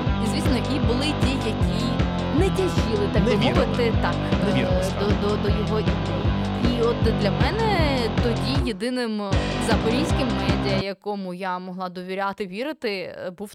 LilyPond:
<<
  \new Staff \with { instrumentName = "Clean electric guitar" } { \time 4/4 \key g \mixolydian \tempo 4 = 155 <g b d'>8 r4. <g b d'>8 r4. | <f c' f'>8 <f c' f'>8 r8 c'8 <e b e'>8 <e b>8 r4 | <g b d'>8 r4. <g b d'>8 <g b>8 r4 | <f a c'>8 <f a c'>8 <f a>8 r8 <e g b>8 g8 g8 r8 |
<g, d g>8 r4. <g, d g>8 r4. | <f, c f>8 <f, c f>8 r8 <f, c>8 r2 | \key g \major <g b e' b' d''>8 <g b e' b' d''>8 <g b e' b' d''>8 <g b e' b' d''>8 <c g c' ees' g' c''>8 <c g c' ees' g' c''>8 <c g c' ees' g' c''>8 <g c' ees' g' c''>8 | }
  \new Staff \with { instrumentName = "Distorted electric guitar" } { \clef bass \time 4/4 \key g \mixolydian g8 b8 g8 b8 d'8 g8 b8 g8 | f8 c'8 f8 c'8 e8 e8 b8 e8 | g8 b8 g8 b8 d'8 g8 b8 g8 | f8 a8 f8 a8 e8 e8 g8 e8 |
g,8 d8 d8 g8 b8 d8 g8 d8 | f,8 c8 c8 f8 r2 | \key g \major <g, d g b d'>8 <g, d g b d'>8 <g, d g b d'>8 <g, d g b d'>8 <c g c' ees'>8 <c g c' ees'>8 <c g c' ees'>8 <c g c' ees'>8 | }
  \new Staff \with { instrumentName = "Picked electric bass" } { \clef bass \time 4/4 \key g \mixolydian g,,4 g,,4 g,,4 g,,4 | f,,4 f,,4 e,,4 f,,4 | g,,4 g,,4 g,,4 c,4 | f,,4 f,,4 e,,4 g,,4 |
g,,4 g,,4 g,,4 c,4 | f,,4 f,,4 r2 | \key g \major g,,4 b,,4 c,16 r16 c,8 c,4 | }
  \new DrumStaff \with { instrumentName = "Drums" } \drummode { \time 4/4 bd8 hh8 <bd sn>8 hh8 bd8 hh8 <bd sn>8 hh8 | bd8 hh8 <bd sn>8 hh8 bd8 hh8 <bd sn>8 hh8 | bd8 hh8 <bd sn>8 hh8 bd8 hh8 <bd sn>8 hh8 | bd8 hh8 <bd sn>8 hh8 bd8 hh8 <bd sn>8 hh8 |
bd8 hh8 <bd sn>8 hh8 bd8 hh8 <bd sn>8 hh8 | bd8 hh8 <bd sn>8 hh8 <hc bd>4 r4 | <cymc hh bd>16 hh16 hh8 <hh bd sn>16 hh16 hh8 <hh bd>8 hh16 hh16 <hh bd sn>8 hh16 hh16 | }
>>